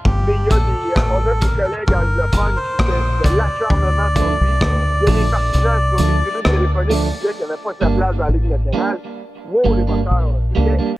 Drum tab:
HH |-x-x-x-x|-x-opx-o|--------|
SD |--r---r-|--r---r-|--------|
BD |oooooooo|oooo----|--------|